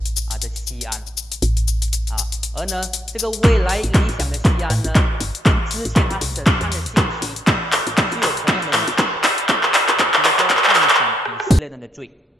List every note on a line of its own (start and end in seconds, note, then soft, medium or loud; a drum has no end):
0.00 1.40 A1 medium
0.06 closed hi-hat soft
0.06 shaker soft
0.16 shaker medium
0.31 closed hi-hat soft
0.31 shaker soft
0.42 closed hi-hat medium
0.42 shaker soft
0.56 closed hi-hat soft
0.56 shaker soft
0.67 shaker medium
0.81 closed hi-hat soft
0.81 shaker soft
0.92 closed hi-hat medium
0.92 shaker soft
1.07 shaker soft
1.17 shaker medium
1.32 closed hi-hat soft
1.32 shaker soft
1.42 3.42 A1 medium
1.42 closed hi-hat medium
1.42 shaker soft
1.57 closed hi-hat soft
1.57 shaker soft
1.68 shaker medium
1.82 closed hi-hat medium
1.82 shaker soft
1.93 closed hi-hat medium
1.93 shaker soft
2.07 closed hi-hat soft
2.07 shaker soft
2.18 shaker medium
2.32 closed hi-hat soft
2.32 shaker soft
2.43 closed hi-hat medium
2.43 shaker soft
2.58 closed hi-hat soft
2.58 shaker soft
2.68 shaker medium
2.83 closed hi-hat soft
2.83 shaker soft
2.93 closed hi-hat medium
2.93 shaker soft
3.08 closed hi-hat soft
3.08 shaker soft
3.19 shaker medium
3.33 closed hi-hat medium
3.33 shaker soft
3.44 3.76 A1 medium
3.44 kick loud
3.44 clap soft
3.44 closed hi-hat medium
3.69 open hi-hat loud
3.84 3.91 A1 medium
3.84 closed hi-hat soft
3.94 kick loud
3.94 clap soft
3.94 closed hi-hat medium
4.09 4.16 A1 medium
4.09 closed hi-hat soft
4.20 4.35 C2 medium
4.20 open hi-hat medium
4.34 4.41 A1 medium
4.34 closed hi-hat medium
4.45 kick loud
4.45 clap soft
4.45 closed hi-hat medium
4.59 closed hi-hat soft
4.70 4.80 A2 medium
4.70 open hi-hat loud
4.84 4.92 A1 medium
4.84 closed hi-hat medium
4.95 kick loud
4.95 clap medium
4.95 closed hi-hat medium
5.20 5.30 G1 loud
5.20 open hi-hat medium
5.35 closed hi-hat medium
5.46 5.78 A1 loud
5.46 kick loud
5.46 clap medium
5.46 closed hi-hat medium
5.71 open hi-hat loud
5.85 5.93 A1 medium
5.85 closed hi-hat soft
5.96 kick loud
5.96 clap medium
5.96 closed hi-hat medium
6.10 6.18 A1 medium
6.10 closed hi-hat soft
6.21 6.37 C2 medium
6.21 open hi-hat loud
6.36 6.43 A1 medium
6.36 closed hi-hat medium
6.46 kick loud
6.46 clap medium
6.46 closed hi-hat medium
6.61 6.88 E2 medium
6.61 closed hi-hat soft
6.72 open hi-hat loud
6.86 7.17 A1 loud
6.86 closed hi-hat soft
6.97 kick loud
6.97 clap medium
6.97 closed hi-hat medium
7.22 7.41 A1 medium
7.22 open hi-hat medium
7.36 closed hi-hat soft
7.47 7.80 A1 loud
7.47 kick loud
7.47 clap medium
7.47 closed hi-hat medium
7.72 clap medium
7.72 open hi-hat loud
7.87 7.94 A1 medium
7.87 closed hi-hat medium
7.98 kick loud
7.98 clap medium
7.98 closed hi-hat medium
8.12 8.20 A1 medium
8.12 closed hi-hat soft
8.23 8.39 C2 medium
8.23 clap medium
8.23 open hi-hat loud
8.37 8.45 A1 loud
8.37 closed hi-hat soft
8.48 kick loud
8.48 clap medium
8.48 closed hi-hat medium
8.62 closed hi-hat soft
8.73 8.83 A2 medium
8.73 clap medium
8.73 open hi-hat loud
8.88 8.95 A1 loud
8.88 closed hi-hat soft
8.98 kick loud
8.98 clap medium
8.98 closed hi-hat medium
9.24 9.34 G1 loud
9.24 clap medium
9.24 open hi-hat loud
9.38 closed hi-hat medium
9.49 9.81 A1 loud
9.49 kick loud
9.49 clap medium
9.49 closed hi-hat medium
9.63 clap medium
9.74 clap medium
9.74 open hi-hat loud
9.88 9.96 A1 medium
9.88 clap medium
9.88 closed hi-hat medium
9.99 kick loud
9.99 clap medium
9.99 closed hi-hat medium
10.14 10.21 A1 medium
10.14 clap medium
10.14 closed hi-hat soft
10.25 10.40 C2 medium
10.25 clap loud
10.25 open hi-hat loud
10.39 10.46 A1 medium
10.39 clap medium
10.39 closed hi-hat medium
10.50 kick loud
10.50 clap loud
10.50 closed hi-hat medium
10.57 clap medium
10.64 10.72 E2 medium
10.64 clap medium
10.64 closed hi-hat soft
10.70 clap medium
10.75 10.85 C2 medium
10.75 clap loud
10.75 open hi-hat loud
10.82 clap medium
10.89 clap medium
10.89 closed hi-hat soft
10.95 clap medium
11.25 cross-stick medium
11.40 cross-stick medium
11.51 11.59 A1 medium
11.51 kick loud
11.51 closed hi-hat medium
11.51 crash loud
11.51 shaker soft